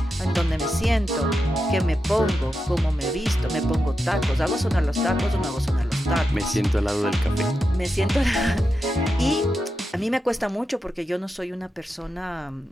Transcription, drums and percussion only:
0.00 closed hi-hat soft
0.11 open hi-hat loud
0.11 tambourine loud
0.24 closed hi-hat soft
0.24 tambourine soft
0.35 kick loud
0.35 snare loud
0.35 closed hi-hat medium
0.35 tambourine medium
0.48 closed hi-hat soft
0.48 tambourine soft
0.59 open hi-hat loud
0.59 tambourine medium
0.73 closed hi-hat soft
0.73 tambourine soft
0.83 kick loud
0.83 closed hi-hat medium
0.83 tambourine soft
0.97 closed hi-hat soft
0.97 tambourine soft
1.08 open hi-hat loud
1.08 tambourine medium
1.21 closed hi-hat soft
1.21 tambourine soft
1.32 kick loud
1.32 snare loud
1.32 closed hi-hat medium
1.45 closed hi-hat soft
1.45 tambourine soft
1.56 open hi-hat loud
1.56 tambourine medium
1.69 closed hi-hat soft
1.69 tambourine soft
1.80 kick loud
1.80 closed hi-hat medium
1.80 tambourine medium
1.93 closed hi-hat soft
1.93 tambourine soft
2.04 snare medium
2.04 open hi-hat loud
2.04 tambourine medium
2.18 closed hi-hat soft
2.18 tambourine soft
2.29 kick loud
2.29 snare loud
2.29 closed hi-hat medium
2.29 tambourine medium
2.42 closed hi-hat soft
2.42 tambourine soft
2.53 open hi-hat loud
2.53 tambourine medium
2.66 closed hi-hat soft
2.66 tambourine soft
2.77 kick loud
2.77 snare medium
2.77 closed hi-hat medium
2.77 tambourine medium
2.90 closed hi-hat soft
2.90 tambourine soft
3.01 open hi-hat loud
3.01 tambourine medium
3.15 closed hi-hat soft
3.15 tambourine soft
3.25 kick loud
3.25 snare loud
3.25 closed hi-hat medium
3.25 tambourine medium
3.39 closed hi-hat soft
3.39 tambourine soft
3.50 open hi-hat loud
3.50 tambourine medium
3.62 closed hi-hat soft
3.62 tambourine soft
3.73 kick loud
3.73 closed hi-hat medium
3.73 tambourine soft
3.87 closed hi-hat soft
3.87 tambourine soft
3.98 open hi-hat loud
3.98 tambourine medium
4.11 closed hi-hat soft
4.11 tambourine soft
4.22 kick loud
4.22 snare loud
4.22 closed hi-hat medium
4.22 tambourine soft
4.36 closed hi-hat soft
4.36 tambourine soft
4.47 open hi-hat loud
4.47 tambourine medium
4.60 tambourine soft
4.71 kick loud
4.71 closed hi-hat medium
4.71 tambourine medium
4.84 closed hi-hat soft
4.84 tambourine soft
4.95 open hi-hat loud
4.95 tambourine medium
5.08 closed hi-hat soft
5.08 tambourine soft
5.19 kick loud
5.19 snare loud
5.19 closed hi-hat medium
5.32 closed hi-hat soft
5.32 tambourine soft
5.44 open hi-hat loud
5.44 tambourine medium
5.57 closed hi-hat soft
5.57 tambourine soft
5.68 kick loud
5.68 closed hi-hat medium
5.68 tambourine soft
5.81 closed hi-hat soft
5.81 tambourine soft
5.92 snare medium
5.92 open hi-hat loud
5.92 tambourine medium
6.05 closed hi-hat soft
6.05 tambourine soft
6.16 kick loud
6.16 snare loud
6.16 closed hi-hat medium
6.16 tambourine soft
6.29 closed hi-hat soft
6.29 tambourine soft
6.40 open hi-hat loud
6.40 tambourine medium
6.53 closed hi-hat soft
6.53 tambourine soft
6.64 kick loud
6.64 snare medium
6.64 closed hi-hat medium
6.64 tambourine medium
6.77 closed hi-hat soft
6.77 tambourine soft
6.88 open hi-hat loud
6.88 tambourine medium
7.02 tambourine soft
7.13 kick loud
7.13 snare loud
7.13 closed hi-hat medium
7.26 closed hi-hat soft
7.37 open hi-hat loud
7.37 tambourine medium
7.50 closed hi-hat soft
7.50 tambourine soft
7.61 kick loud
7.61 closed hi-hat medium
7.61 tambourine soft
7.74 closed hi-hat soft
7.74 tambourine soft
7.85 open hi-hat loud
7.85 tambourine medium
7.98 closed hi-hat soft
7.98 tambourine soft
8.09 kick loud
8.09 snare loud
8.09 closed hi-hat medium
8.23 closed hi-hat soft
8.23 tambourine soft
8.34 open hi-hat loud
8.34 tambourine medium
8.47 closed hi-hat soft
8.47 tambourine soft
8.57 kick loud
8.57 closed hi-hat medium
8.57 tambourine medium
8.71 closed hi-hat soft
8.71 tambourine soft
8.81 open hi-hat loud
8.81 tambourine medium
8.95 closed hi-hat soft
8.95 tambourine soft
9.06 kick loud
9.06 snare loud
9.06 closed hi-hat medium
9.06 tambourine soft
9.19 closed hi-hat soft
9.19 tambourine soft
9.30 open hi-hat loud
9.30 tambourine medium
9.44 closed hi-hat soft
9.44 tambourine soft
9.54 closed hi-hat medium
9.54 tambourine soft
9.68 closed hi-hat soft
9.68 tambourine soft
9.79 snare medium
9.79 open hi-hat loud
9.79 tambourine medium

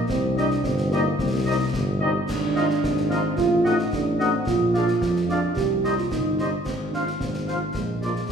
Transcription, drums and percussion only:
0.10 concert bass drum medium
0.10 snare medium
0.37 snare soft
0.51 snare soft
0.64 concert bass drum medium
0.64 snare medium
0.77 snare soft
0.92 snare soft
1.19 concert bass drum medium
1.19 snare medium
1.74 concert bass drum medium
1.74 snare medium
2.29 concert bass drum medium
2.29 snare medium
2.29 crash soft
2.56 snare soft
2.70 snare soft
2.84 concert bass drum medium
2.84 snare medium
2.97 snare soft
3.11 snare medium
3.38 concert bass drum medium
3.38 snare medium
3.65 snare soft
3.79 snare soft
3.93 concert bass drum medium
3.93 snare medium
4.20 snare soft
4.47 concert bass drum medium
4.47 snare medium
4.74 snare soft
4.88 snare soft
5.02 concert bass drum medium
5.02 snare medium
5.16 snare soft
5.29 snare soft
5.57 concert bass drum medium
5.57 snare medium
5.84 snare soft
5.98 snare soft
6.12 concert bass drum medium
6.12 snare medium
6.39 snare soft
6.66 concert bass drum medium
6.66 snare medium
6.66 crash soft
6.94 snare soft
7.07 snare soft
7.21 concert bass drum medium
7.21 snare medium
7.34 snare soft
7.48 snare soft
7.74 concert bass drum medium
7.74 snare medium
8.02 snare soft
8.16 snare soft

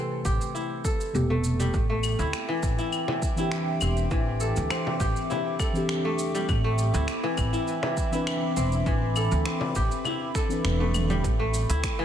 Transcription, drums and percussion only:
0.25 kick medium
0.25 shaker medium
0.41 shaker soft
0.55 shaker soft
0.85 kick medium
0.85 shaker medium
1.01 shaker soft
1.15 shaker soft
1.44 shaker medium
1.60 shaker soft
1.74 kick loud
1.74 shaker soft
2.03 claves medium
2.03 shaker medium
2.19 shaker soft
2.33 finger snap medium
2.33 shaker soft
2.63 kick medium
2.63 shaker medium
2.79 shaker soft
2.92 claves medium
2.92 shaker soft
3.08 finger snap soft
3.08 frame drum medium
3.22 kick medium
3.22 shaker medium
3.37 shaker soft
3.52 finger snap medium
3.52 shaker soft
3.81 claves medium
3.81 shaker medium
3.97 shaker soft
4.11 kick loud
4.11 shaker soft
4.40 shaker medium
4.56 shaker soft
4.70 finger snap loud
4.70 claves medium
4.70 shaker soft
4.87 frame drum medium
5.00 kick medium
5.00 shaker medium
5.16 shaker soft
5.30 frame drum medium
5.30 shaker soft
5.60 finger snap soft
5.60 kick loud
5.60 claves medium
5.60 shaker medium
5.75 shaker soft
5.89 finger snap medium
5.89 shaker soft
6.19 shaker medium
6.35 shaker soft
6.49 kick loud
6.49 claves medium
6.49 shaker soft
6.78 shaker medium
6.94 shaker soft
7.08 finger snap loud
7.08 shaker soft
7.37 kick medium
7.37 claves medium
7.37 shaker medium
7.53 shaker soft
7.67 shaker soft
7.83 finger snap soft
7.83 frame drum medium
7.97 kick medium
7.97 shaker medium
8.13 shaker soft
8.27 finger snap medium
8.27 claves medium
8.27 shaker soft
8.57 shaker medium
8.72 shaker soft
8.86 kick loud
8.86 shaker soft
9.16 claves medium
9.16 shaker medium
9.31 shaker soft
9.46 finger snap loud
9.46 shaker soft
9.61 frame drum medium
9.75 kick medium
9.75 shaker medium
9.91 shaker soft
10.04 frame drum medium
10.04 claves medium
10.04 shaker soft
10.35 finger snap soft
10.35 kick medium
10.35 shaker medium
10.50 shaker soft
10.65 finger snap loud
10.65 shaker soft
10.80 high tom soft
10.94 mid tom medium
10.94 claves medium
10.94 shaker medium
11.10 mid tom medium
11.10 shaker soft
11.24 kick loud
11.24 open hi-hat soft
11.24 shaker soft
11.54 shaker medium
11.70 open hi-hat medium
11.70 shaker soft
11.84 finger snap loud
11.84 kick loud
11.84 open hi-hat medium
11.84 shaker soft

